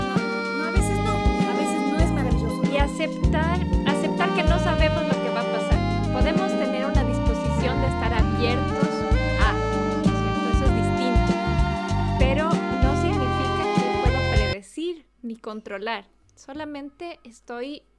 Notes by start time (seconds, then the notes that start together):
Already playing: G3 A#3 D4 F4 G4 D5 D6
0.01 closed hi-hat
0.14 A#3 D4 G4 A#4, snare
0.32 closed hi-hat
0.45 closed hi-hat
0.63 closed hi-hat
0.76 G#1 G3 A#3 C4 D#4 G#4 D#5 D#6, kick, closed hi-hat
0.95 closed hi-hat
1.08 closed hi-hat
1.24 G3 A#3 C4 D#4, muted fingered electric bass stroke, kick, closed hi-hat
1.38 G#3 C4 G4, snare
1.55 G#3 A#3 C4 D#4, closed hi-hat
1.69 closed hi-hat
1.87 closed hi-hat
1.98 A#1 F3 G#3 C4 D#4 C5 C6, kick, closed hi-hat
2.18 closed hi-hat
2.30 D2, kick, closed hi-hat
2.49 closed hi-hat
2.61 A#3 D#4 G#4, snare
2.79 kick, closed hi-hat
2.93 open hi-hat
3.12 closed hi-hat
3.23 D#2 F3 G3 A#3 D4 A#4 A#5, kick, closed hi-hat
3.43 closed hi-hat
3.55 closed hi-hat
3.72 F3 G3 A#3 D4, muted fingered electric bass stroke, kick, closed hi-hat
3.86 A#3 D4 G4, snare
4.03 F3 G3 A#3 D5, closed hi-hat
4.17 G4, closed hi-hat
4.35 D#4, closed hi-hat
4.47 A#1, kick, closed hi-hat
4.66 closed hi-hat
4.78 G1, kick, closed hi-hat
4.97 closed hi-hat
5.10 A#3 D4 G4, snare
5.27 closed hi-hat
5.40 A#3 D4 G4, closed hi-hat
5.59 closed hi-hat
5.71 G#1 G3 A#3 C4 D#4 G#4 G#5, kick, closed hi-hat
5.75 F4
5.91 closed hi-hat
6.00 F4, closed hi-hat
6.06 D#4
6.20 G3 A#3 C4 D#4, muted fingered electric bass stroke, kick, closed hi-hat
6.32 G#3 C4 G4, snare
6.50 G#3 A#3 C4 D#4, closed hi-hat
6.65 closed hi-hat
6.83 closed hi-hat
6.94 A#1 F3 G#3 C4 D4 A#4 A#5, kick, closed hi-hat
6.99 D4
7.14 closed hi-hat
7.26 muted fingered electric bass stroke, kick, closed hi-hat
7.44 D2, closed hi-hat
7.57 A#3 D4 G#4, snare
7.61 F4
7.76 A#1
7.88 E1, mid tom
8.05 floor tom
8.18 F1 G3 A3 D4 D#4 G4 D5 G5, kick, crash
8.37 closed hi-hat
8.50 closed hi-hat
8.68 A4, closed hi-hat
8.80 D#3 A3 D4, snare, closed hi-hat
9.01 muted fingered electric bass stroke
9.11 A1 C5, kick, closed hi-hat
9.29 closed hi-hat
9.41 A4, kick, closed hi-hat
9.72 G1 G3 A3 D4 D#4, closed hi-hat
9.91 closed hi-hat
10.04 A1 D#3 A3 D4 G4, snare, closed hi-hat
10.22 closed hi-hat
10.34 G3 A3 D4 D#4, open hi-hat
10.53 F#1, kick, closed hi-hat
10.65 G1 G3 A#3 D4 F4 G4 F5 A#5, kick, closed hi-hat
10.97 closed hi-hat
11.16 A#1, kick, closed hi-hat
11.27 A#3 F4 G4, snare, closed hi-hat
11.47 D2
11.58 kick, closed hi-hat
11.76 closed hi-hat
11.88 G1, closed hi-hat
12.08 closed hi-hat
12.19 A#1 G3 A#3 D4 F4, kick, closed hi-hat
12.38 closed hi-hat
12.51 A#3 F4 G4, snare, closed hi-hat
12.71 muted fingered electric bass stroke, snare
12.81 F1 G#3 C4 D#4 G4 G5 C6, kick, open hi-hat
13.00 closed hi-hat
13.10 F3 G#3 D#4 F4 G#4, closed hi-hat
13.17 G4
13.32 closed hi-hat
13.45 closed hi-hat
13.63 G#4, closed hi-hat
13.75 G#3 D#4 G4, snare, closed hi-hat
13.93 muted fingered electric bass stroke, closed hi-hat
14.06 F1 C5, kick, closed hi-hat
14.24 closed hi-hat
14.36 kick, closed hi-hat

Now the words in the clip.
No, no, no, a veces no, a veces no es maravilloso. Y aceptar, aceptar que no sabemos lo que va a pasar. Podemos tener una disposición de estar abiertos a, ¿no es cierto? Eso es distinto. Pero no significa que puedo predecir ni controlar Solamente estoy